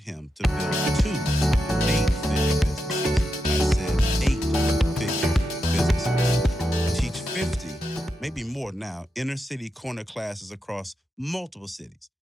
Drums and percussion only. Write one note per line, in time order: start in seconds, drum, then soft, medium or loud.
0.45 kick loud
0.45 closed hi-hat medium
0.45 tambourine medium
0.60 closed hi-hat medium
0.60 tambourine soft
0.71 cross-stick medium
0.71 open hi-hat loud
0.87 closed hi-hat medium
0.87 tambourine medium
0.99 kick loud
0.99 snare loud
0.99 closed hi-hat medium
1.15 closed hi-hat medium
1.15 tambourine soft
1.26 open hi-hat loud
1.42 closed hi-hat medium
1.42 tambourine medium
1.53 kick loud
1.53 closed hi-hat medium
1.53 tambourine medium
1.69 closed hi-hat soft
1.69 tambourine soft
1.81 open hi-hat loud
1.96 closed hi-hat medium
1.96 tambourine medium
2.08 kick loud
2.08 snare loud
2.08 closed hi-hat medium
2.08 tambourine medium
2.23 cross-stick medium
2.23 closed hi-hat medium
2.23 tambourine soft
2.36 open hi-hat loud
2.51 closed hi-hat medium
2.51 tambourine medium
2.62 kick loud
2.62 closed hi-hat medium
2.78 closed hi-hat medium
2.78 tambourine soft
2.90 cross-stick medium
2.90 open hi-hat loud
3.05 closed hi-hat medium
3.05 tambourine medium
3.17 kick loud
3.17 snare loud
3.17 closed hi-hat medium
3.17 tambourine soft
3.33 closed hi-hat medium
3.33 tambourine soft
3.45 open hi-hat loud
3.60 closed hi-hat medium
3.60 tambourine medium
3.72 kick loud
3.72 closed hi-hat medium
3.87 closed hi-hat medium
3.87 tambourine soft
3.99 kick medium
3.99 open hi-hat loud
4.15 closed hi-hat medium
4.15 tambourine medium
4.27 kick loud
4.27 snare loud
4.27 closed hi-hat medium
4.27 tambourine medium
4.42 cross-stick medium
4.42 closed hi-hat medium
4.42 tambourine soft
4.54 open hi-hat loud
4.69 closed hi-hat medium
4.69 tambourine medium
4.81 kick loud
4.81 closed hi-hat medium
4.81 tambourine medium
4.96 closed hi-hat medium
4.96 tambourine soft
4.96 high conga loud
5.08 cross-stick medium
5.08 open hi-hat loud
5.08 high bongo medium
5.23 closed hi-hat medium
5.23 tambourine medium
5.23 high conga medium
5.36 kick loud
5.36 snare loud
5.36 closed hi-hat medium
5.50 closed hi-hat medium
5.50 tambourine soft
5.63 open hi-hat medium
5.63 high bongo medium
5.78 closed hi-hat medium
5.78 tambourine medium
5.78 high conga loud
5.90 kick loud
5.90 closed hi-hat medium
5.90 tambourine medium
6.04 closed hi-hat medium
6.04 tambourine soft
6.04 high bongo medium
6.18 open hi-hat loud
6.33 closed hi-hat medium
6.33 tambourine medium
6.45 kick loud
6.45 snare loud
6.45 closed hi-hat medium
6.59 cross-stick medium
6.59 closed hi-hat soft
6.59 tambourine soft
6.59 high bongo soft
6.72 open hi-hat medium
6.87 closed hi-hat medium
6.87 tambourine medium
6.87 low conga medium
6.99 kick loud
6.99 closed hi-hat medium
6.99 tambourine medium
6.99 high bongo medium
7.14 closed hi-hat medium
7.14 tambourine soft
7.14 high conga medium
7.27 cross-stick medium
7.27 open hi-hat loud
7.41 closed hi-hat soft
7.41 tambourine medium
7.41 high conga medium
7.53 kick loud
7.53 snare loud
7.53 closed hi-hat medium
7.53 tambourine medium
7.53 high bongo soft
7.69 closed hi-hat soft
7.69 tambourine soft
7.81 open hi-hat medium
7.96 closed hi-hat medium
7.96 tambourine medium
7.96 high bongo medium
7.96 high conga medium
8.08 kick loud
8.08 closed hi-hat medium
8.23 closed hi-hat medium
8.23 tambourine soft
8.36 kick medium
8.36 open hi-hat loud
8.50 closed hi-hat medium
8.50 tambourine medium
8.50 high bongo medium
8.63 kick loud
8.63 snare loud
8.63 closed hi-hat medium
8.63 tambourine medium
8.78 cross-stick medium
8.78 closed hi-hat medium
8.78 tambourine soft
8.89 open hi-hat medium
8.89 high bongo medium
9.05 closed hi-hat medium
9.05 tambourine medium
9.05 low conga medium